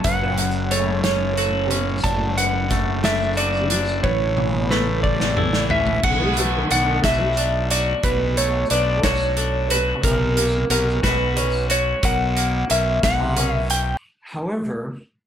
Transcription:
Already playing: F#3 A3 C#4 F#4
0.04 F#1 F#2 B4 F#5, kick, closed hi-hat
0.38 closed hi-hat
0.71 A3 A4 C#5, closed hi-hat
1.04 C#4 C#5, snare, closed hi-hat
1.37 F#4 A4, closed hi-hat
1.70 C#4, closed hi-hat
2.04 F#1 F#3 A3 D4 D5 A5, kick, closed hi-hat
2.37 B4 F#5, closed hi-hat
2.70 A3, kick, closed hi-hat
3.04 D4 A4 E5, snare, closed hi-hat
3.37 F#4 D5, closed hi-hat
3.70 D4, closed hi-hat
4.03 A1 A2 C#3 E3 B4 C#5, kick
4.37 high tom
4.70 A3 A4 B4, snare
5.03 D5, kick
5.20 snare
5.37 E4 A4, mid tom
5.53 snare
5.70 C#4 E5, floor tom
5.87 floor tom
6.03 B1 B2 F#5, kick, crash
6.37 A3 B4, closed hi-hat
6.70 B1 D4 F#5, closed hi-hat
7.04 B1 F#4 E5, kick, snare, closed hi-hat
7.37 D4 D5, closed hi-hat
7.71 F#4 D5, closed hi-hat
8.03 B1 B2 B4, kick, closed hi-hat
8.37 A3 C#5, closed hi-hat
8.70 B1 D4 B4 D5, closed hi-hat
9.03 B1 F#4 C#5, kick, snare, closed hi-hat
9.37 D4 A4, closed hi-hat
9.70 F#4 B4, closed hi-hat
10.03 B1 B2 A#4, kick, closed hi-hat
10.37 A#3 A#4, closed hi-hat
10.70 B1 C#4 A#4 F#5, closed hi-hat
11.03 B1 F#4 B4, kick, snare, closed hi-hat
11.36 C#4 C#5, closed hi-hat
11.70 F#4 C#5, closed hi-hat
12.03 B1 B2 A#4 F#5, kick, closed hi-hat
12.36 A#3, closed hi-hat
12.69 B1 C#4 A#4 E5, closed hi-hat
13.03 B1 F#5, kick, snare, closed hi-hat
13.36 C#4 A#4, closed hi-hat
13.56 E5
13.70 G5, closed hi-hat

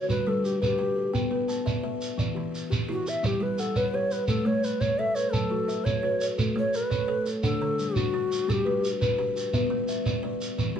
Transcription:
Already playing: F#4 G4
0.09 G3 F#4 B4, shekere
0.27 G3 A4 B4
0.45 G4, shekere
0.62 A4 B4, shekere
0.67 G4
0.78 G4 B4
0.96 A4
1.13 B3 G5, shekere
1.30 B3 B4
1.48 B4 A5, shekere
1.66 D5 E5, shekere
1.83 B4 E5
2.01 shekere
2.18 E3 D5, shekere
2.35 E3 G4
2.55 shekere
2.70 G4, shekere
2.89 E4 F#4 G4
3.07 E5, shekere
3.23 G3 G4 E5, shekere
3.40 G3 G4 B4
3.58 G4 A4 F#5, shekere
3.76 B4 C#5, shekere
3.93 G4 C#5
4.11 B4, shekere
4.28 A3 A4 B4, shekere
4.45 A3 C#5
4.64 B4, shekere
4.81 C#5, shekere
4.99 A4 C#5 E5
5.15 B4 C#5, shekere
5.32 F#3 A4 A5, shekere
5.50 F#3 F#4
5.68 F#4 E5, shekere
5.85 A4 B4 C#5, shekere
6.03 F#4 B4
6.21 A4, shekere
6.38 A3 A4, shekere
6.56 A3 C#5
6.74 B4, shekere
6.90 C#5, shekere
7.08 A4 C#5
7.26 A4, shekere
7.43 D3 D4 A4 F#5, shekere
7.62 D3 C#5
7.79 G3, shekere
7.95 D4 F#4, shekere
8.13 D4 F#4
8.32 shekere
8.48 G3 D4 A4, shekere
8.53 G4
8.65 G3 B4
8.84 shekere
9.01 B4, shekere
9.18 G4 B4
9.36 G4, shekere
9.53 B3 B4 E5, shekere
9.70 B3
9.88 E5, shekere
10.06 B4 D5, shekere
10.23 B4 D5
10.41 shekere
10.58 E3 B4, shekere
10.76 E3 G4

